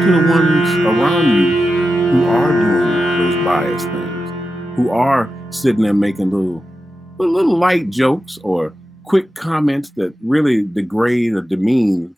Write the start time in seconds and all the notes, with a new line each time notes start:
Already playing: F2 C3 F3 F4
0.29 F3
0.91 F3
1.51 F2
2.12 C3
2.75 F3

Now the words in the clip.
to the ones around you who are doing those biased things, who are sitting there making little, little light jokes or quick comments that really degrade or demean